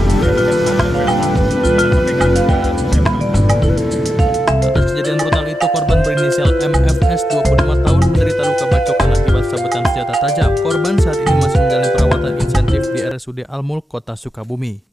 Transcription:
Already playing: upright bass F1, analog synth pad G3 D4 G4 A4, native american-style wooden flute G4, marimba G5
0.10 open hi-hat, shaker
0.22 upright bass G1, marimba F4, native american-style wooden flute B4, kick, shaker
0.37 marimba F4, open hi-hat, shaker
0.52 shaker
0.66 open hi-hat, shaker
0.79 marimba F4, kick, snare, udu, shaker
0.89 analog synth pad B4
0.94 marimba F5, shaker
1.07 marimba G5, low woodblock, shaker
1.23 open hi-hat, shaker
1.35 upright bass G1, native american-style wooden flute B4, kick, shaker
1.51 open hi-hat, shaker
1.63 marimba F4, udu, shaker
1.78 marimba F4, open hi-hat, shaker
1.92 kick, shaker
2.08 open hi-hat, shaker
2.21 upright bass F1, marimba F4, low woodblock, shaker
2.36 marimba F5, open hi-hat, shaker
2.49 marimba G5, kick, shaker
2.64 open hi-hat, udu, shaker
2.78 shaker
2.92 upright bass D2, open hi-hat, udu, shaker
3.05 marimba B5, kick, snare, shaker
3.20 marimba D5, open hi-hat, shaker
3.34 upright bass G1, shaker
3.49 marimba D5, open hi-hat, low woodblock, shaker
3.62 upright bass F1, marimba E4, native american-style wooden flute A4, kick, shaker
3.70 native american-style wooden flute B4
3.77 native american-style wooden flute A4, open hi-hat, shaker
3.91 shaker
4.06 open hi-hat, shaker
4.19 marimba F5, kick, shaker
4.34 open hi-hat, shaker
4.47 upright bass C2, marimba E5, snare, low woodblock, shaker
4.62 marimba C5, open hi-hat, shaker
4.75 upright bass F1, marimba F4, native american-style wooden flute C5, kick, shaker
4.91 shaker
5.04 marimba E4, native american-style wooden flute D5, shaker
5.19 open hi-hat, low woodblock, shaker
5.32 kick, snare, shaker
5.48 shaker
5.61 marimba F5, low woodblock, shaker
5.76 open hi-hat, shaker
5.89 upright bass F1, native american-style wooden flute C5, marimba E5, kick, shaker
6.04 marimba C5, open hi-hat, shaker
6.17 marimba F4, shaker
6.32 open hi-hat, shaker
6.45 marimba E4, native american-style wooden flute B4, kick, shaker
6.61 open hi-hat, shaker
6.73 upright bass C2, low woodblock, shaker
6.89 open hi-hat, shaker
6.95 native american-style wooden flute B4
7.01 native american-style wooden flute A4, marimba F5, kick, shaker
7.17 shaker
7.30 marimba E5, shaker
7.45 upright bass C2, marimba C5, open hi-hat, shaker
7.58 marimba F4, kick, snare, shaker
7.74 shaker
7.87 upright bass F1, marimba E4, shaker
8.02 open hi-hat, low woodblock, shaker
8.15 upright bass G1, native american-style wooden flute B4, kick, shaker
8.30 open hi-hat, shaker
8.43 marimba G5, shaker
8.58 open hi-hat, shaker
8.72 marimba F5, kick, shaker
8.87 marimba D5, open hi-hat, shaker
9.00 upright bass F1, marimba G4, native american-style wooden flute B4, snare, low woodblock, shaker
9.05 native american-style wooden flute A4
9.15 open hi-hat, shaker
9.28 upright bass G1, marimba F4, native american-style wooden flute G4, kick, shaker
9.44 shaker
9.57 native american-style wooden flute F5, shaker
9.72 open hi-hat, low woodblock, shaker
9.85 marimba G5, kick, snare, shaker
10.00 shaker
10.13 marimba F5, low woodblock, shaker
10.28 marimba D5, open hi-hat, shaker
10.42 upright bass G1, marimba G4, native american-style wooden flute G4 A4, kick, shaker
10.57 open hi-hat, shaker
10.70 marimba F4, shaker
10.85 open hi-hat, shaker
10.98 native american-style wooden flute A4, kick, shaker
11.13 open hi-hat, shaker
11.26 upright bass F1, marimba G5, low woodblock, shaker
11.41 open hi-hat, shaker
11.55 native american-style wooden flute B4, marimba F5, kick, shaker
11.70 marimba D5, open hi-hat, shaker
11.83 marimba G4, shaker
11.98 upright bass D2, open hi-hat, shaker
12.11 marimba F4, kick, snare, shaker
12.27 shaker
12.40 upright bass B1, shaker
12.54 upright bass G1, open hi-hat, low woodblock, shaker
12.68 upright bass F1, marimba E4, native american-style wooden flute C5, kick, shaker
12.83 open hi-hat, shaker
12.97 shaker

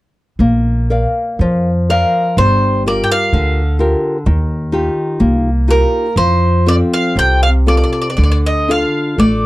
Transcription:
0.39 upright bass A#1, nylon-string guitar A#3
0.90 nylon-string guitar A#4 D5 F5
1.39 upright bass F2, nylon-string guitar F3
1.90 nylon-string guitar A#4 D5 F5, mandolin A#4
2.37 upright bass G1, nylon-string guitar G3, mandolin C5
2.86 nylon-string guitar F4 G4 A#4, mandolin D5
3.04 mandolin G5
3.12 mandolin F5
3.33 upright bass D2, nylon-string guitar D3
3.79 nylon-string guitar F4 G4 A#4
4.26 upright bass D#2, nylon-string guitar D#3
4.72 nylon-string guitar D#4 F4 G4
5.20 upright bass C2, nylon-string guitar A#3
5.68 nylon-string guitar D#4 F4 G4, mandolin A#4
6.16 upright bass F2, nylon-string guitar F3, mandolin C5
6.66 nylon-string guitar C4 F4 A4, mandolin D5
6.94 mandolin F5
7.16 upright bass C2, nylon-string guitar C3, mandolin G5
7.43 mandolin F5
7.66 nylon-string guitar C4 F4 A4, mandolin D5
7.77 mandolin D5
7.84 mandolin D5
7.93 mandolin D5
8.02 mandolin D5
8.10 mandolin D5
8.17 upright bass D2, nylon-string guitar D3, mandolin D5
8.23 mandolin D5
8.32 mandolin D5
8.46 mandolin D#5
8.68 nylon-string guitar D4 F4 A4, mandolin F5
9.18 upright bass A1, nylon-string guitar A3, mandolin D5

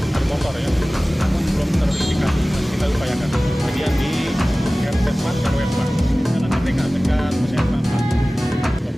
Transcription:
0.02 analog synth bass E2, cross-stick, closed hi-hat, cabasa
0.15 analog synth bass E2, kick, clap, closed hi-hat, high bongo, cabasa
0.29 closed hi-hat, cabasa
0.41 analog synth bass E1, cross-stick, open hi-hat, high conga, low conga, cabasa
0.55 high bongo, cabasa
0.67 analog synth bass E2, reed electric piano G#3 B3 D#4 F#4, kick, closed hi-hat, cabasa
0.81 cross-stick, high bongo, low conga, cabasa
0.94 analog synth bass E1, clap, open hi-hat, cabasa
1.08 analog synth bass E2, high conga, cabasa
1.21 analog synth bass E2, kick, clap, closed hi-hat, high bongo, cabasa
1.35 closed hi-hat
1.47 analog synth bass E1, open hi-hat, high bongo, low conga, cabasa
1.62 closed hi-hat, cabasa
1.74 analog synth bass E2, kick, closed hi-hat, cabasa
1.89 high bongo, high conga
2.00 analog synth bass E1, reed electric piano G#3 B3 D#4 F#4, cross-stick, open hi-hat, cabasa
2.14 reed electric piano G#3 B3 D#4 F#4, closed hi-hat, high bongo, cabasa
2.27 analog synth bass E2, kick, clap, closed hi-hat, cabasa
2.40 closed hi-hat, cabasa
2.54 analog synth bass E1, open hi-hat, high bongo, high conga, cabasa
2.68 cabasa
2.79 analog synth bass B1, reed electric piano F#3 B3 C#4 F#4, kick, closed hi-hat, cabasa
2.94 cross-stick, low conga, cabasa
3.06 analog synth bass B2, open hi-hat, high bongo, cabasa
3.20 analog synth bass B1, high conga, cabasa
3.33 analog synth bass B1, violin section B4, kick, clap, closed hi-hat, high bongo, cabasa
3.60 analog synth bass B2, violin section G#4, open hi-hat, low conga, cabasa
3.74 closed hi-hat, high bongo, cabasa
3.86 analog synth bass B1, reed electric piano F#3 B3 C#4 F#4, kick, closed hi-hat, cabasa
4.00 high bongo, high conga
4.13 analog synth bass B2, violin section F#4, open hi-hat, cabasa
4.27 analog synth bass B1, cross-stick, closed hi-hat, cabasa
4.39 analog synth bass B1, violin section E4, kick, clap, closed hi-hat, high bongo, cabasa
4.54 closed hi-hat, cabasa
4.66 analog synth bass B2, violin section F#4, cross-stick, open hi-hat, high bongo, high conga, low conga, cabasa
4.81 cabasa
4.92 analog synth bass B1, reed electric piano F#3 B3 C#4 F#4, violin section G#4, kick, closed hi-hat, cabasa
5.07 cross-stick, high bongo, low conga, cabasa
5.19 analog synth bass B2, violin section B4, open hi-hat, cabasa
5.33 analog synth bass B1, high bongo, high conga, cabasa
5.45 analog synth bass B1, kick, clap, closed hi-hat, cabasa
5.72 analog synth bass B2, open hi-hat, high bongo, low conga, cabasa
5.87 closed hi-hat, cabasa
5.99 analog synth bass B1, kick, closed hi-hat, high bongo, cabasa
6.13 high conga
6.25 analog synth bass B2, reed electric piano F#3 B3 C#4 E4, cross-stick, open hi-hat, cabasa
6.39 analog synth bass B1, reed electric piano F#3 B3 C#4 F#4, closed hi-hat, high bongo, cabasa
6.52 analog synth bass B1, kick, clap, closed hi-hat, cabasa
6.66 closed hi-hat, high bongo, cabasa
6.78 analog synth bass B2, open hi-hat, high conga, cabasa
6.93 cabasa
7.04 analog synth bass B1, reed electric piano F#3 B3 C#4 F#4, kick, closed hi-hat, high bongo, cabasa
7.19 cross-stick, low conga, cabasa
7.31 analog synth bass B2, open hi-hat, high bongo, cabasa
7.45 analog synth bass B1, high conga, cabasa
7.58 analog synth bass B1, violin section B4, kick, clap, closed hi-hat, cabasa
7.73 high bongo
7.84 analog synth bass B2, violin section G#4, open hi-hat, low conga, cabasa
7.99 closed hi-hat, high bongo, cabasa
8.11 analog synth bass B1, reed electric piano F#3 B3 C#4 F#4, kick, closed hi-hat, cabasa
8.26 high conga
8.37 analog synth bass B2, violin section F#4, open hi-hat, high bongo, cabasa
8.52 analog synth bass B1, cross-stick, closed hi-hat, cabasa
8.64 analog synth bass B1, violin section E4, kick, clap, closed hi-hat, high bongo, cabasa

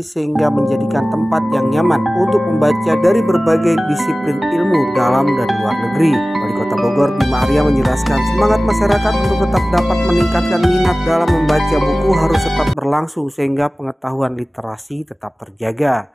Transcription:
0.35 grand piano A2, synth bell G5 G6
0.56 grand piano G3, synth bell C5 C6
0.78 grand piano A2
0.99 grand piano A3, synth bell A5 A6
1.20 grand piano A2
1.32 synth bell B5 B6
1.41 grand piano C4
1.52 synth bell C5 C6
1.63 grand piano A2
1.84 grand piano E4, synth bell B5 B6
2.06 grand piano A2, synth bell G5 G6
2.27 grand piano G3, synth bell C5 C6
2.49 grand piano A2
2.70 grand piano A3, synth bell B5 B6
2.92 grand piano A2, synth bell C5 C6
3.13 grand piano C4
3.34 grand piano A2, synth bell E5 E6
3.56 grand piano E4
3.78 grand piano G3, synth bell F#5 F#6
3.99 grand piano B3, synth bell B5 B6
4.21 grand piano G3
4.42 grand piano D4, synth bell A5 A6
4.63 grand piano G3
4.74 synth bell B5 B6
4.85 grand piano F#4
4.95 synth bell C5 C6
5.06 grand piano G3
5.28 grand piano G4, synth bell B5 B6
5.49 grand piano G3, synth bell G5 G6
5.70 grand piano B3, synth bell B5 B6
5.91 grand piano G3
6.13 grand piano D4, synth bell A5 A6
6.35 grand piano G3, synth bell B5 B6
6.56 grand piano F#4
6.78 grand piano G3, synth bell D5 D6
6.99 grand piano G4
7.20 808-style bass A1, grand piano A2, synth bell G5 G6, violin section G5, cajon bass
7.42 808-style bass A1, grand piano G3, synth bell C5 C6, cajon bass
7.63 grand piano A2, cajon slap
7.74 808-style bass G1
7.85 808-style bass A1, grand piano A3, synth bell A5 A6, cajon bass
8.06 grand piano A2, violin section A5, cajon slap
8.17 synth bell B5 B6
8.27 grand piano C4, cajon slap
8.38 synth bell C5 C6
8.49 grand piano A2, cajon slap
8.70 grand piano E4, synth bell B5 B6
8.92 808-style bass A1, grand piano A2, synth bell G5 G6, violin section G5, cajon bass
9.13 grand piano G3, synth bell C5 C6, cajon slap
9.24 808-style bass A1, cajon bass
9.35 grand piano A2
9.56 808-style bass A1, grand piano A3, synth bell B5 B6, cajon bass
9.77 grand piano A2, synth bell C5 C6, violin section E5, cajon slap
9.99 grand piano C4
10.20 808-style bass A1, grand piano A2, synth bell E5 E6, cajon bass
10.42 grand piano E4, cajon slap
10.63 808-style bass G1, grand piano G3, violin section F#5, synth bell F#5 F#6, cajon bass
10.85 808-style bass G1, grand piano B3, synth bell B5 B6, cajon bass
11.06 grand piano G3, cajon slap
11.27 808-style bass G1, grand piano D4, synth bell A5 A6, cajon bass
11.49 grand piano G3, violin section G5, cajon slap
11.60 synth bell B5 B6
11.71 grand piano F#4, cajon slap
11.81 synth bell C5 C6
11.92 grand piano G3, cajon slap
12.13 grand piano G4, synth bell B5 B6
12.34 808-style bass G1, grand piano G3, violin section F#5, synth bell G5 G6, cajon bass
12.56 grand piano B3, synth bell B5 B6, cajon slap
12.63 808-style bass G2, cajon bass, cajon slap

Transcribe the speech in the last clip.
sehingga menjadikan tempat yang nyaman untuk membaca dari berbagai disiplin ilmu dalam dan luar negeri. Wali Kota Bogor Bima Arya menjelaskan semangat masyarakat untuk tetap dapat meningkatkan minat dalam membaca buku harus tetap berlangsung sehingga pengetahuan literasi tetap terjaga.